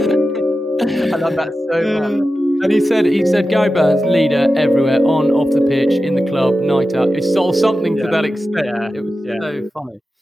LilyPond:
\new Staff \with { instrumentName = "Vibraphone" } { \time 7/8 \key ges \lydian \tempo 4 = 108 << { d''2 r4. | r4 aes'4 c''8 des''8 ees''8 | des''8 c''8 bes'2~ bes'8 | ces''8 des''8 a'4 ces''8. aes'16 a'8 |
aes'2 r4. | } \\ { <d' fis' c''>2.~ <d' fis' c''>8 | des'8 f'8 ges'8 f'8 ges8 aes'8 <aes' bes'>8 | bes8 des'8 ees'8 des'8 aes'8 des'8 aes'8 | ges8 fes'8 ges'8 fes'8 des'8 fes'8 aes'8 |
aes8 ges'8 aes'8 ges'8 ees'8 ges'8 bes'8 | } >> }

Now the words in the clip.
I love that so much. And he said, he said, Gary Burns, leader everywhere, on, off the pitch, in the club, night out. He saw something to that extent. Yeah. It was Yeah. so funny.